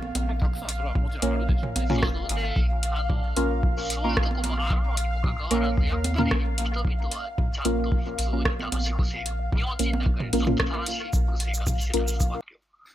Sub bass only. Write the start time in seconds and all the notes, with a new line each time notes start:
Already playing: A#1
0.15 A#1
1.22 A#1
1.76 A#1
2.03 F1
2.29 G#1
2.56 A#1
3.36 A#1
5.51 A#1
5.78 D#2
6.31 A#1
7.65 A#1
8.19 A#1
8.72 A#1
9.79 A#1
10.33 A#1
11.13 A#1
11.94 A#1